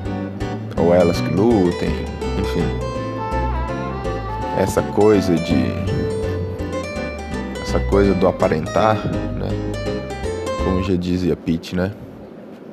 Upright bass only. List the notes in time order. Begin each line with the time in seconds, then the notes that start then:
0.04 G2
0.40 A2
0.76 G2
1.13 B2
1.50 E2
1.87 D2
2.23 C2
2.59 B1
2.95 A1
3.31 B1
3.67 C2
4.04 A1
4.40 D2
4.76 C2
5.13 E2
5.50 F#2
5.85 G2
6.22 F#2
6.58 F2
6.95 D2
7.31 C2
7.67 B1
8.03 G1
8.40 A1
8.77 G#1
8.99 muted upright bass stroke
9.13 G1
9.49 G#1
9.86 C2
10.22 F2
10.58 D2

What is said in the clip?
ou elas que lutem, enfim. Essa coisa de. Essa coisa do aparentar, né? Como já dizia Pete, né?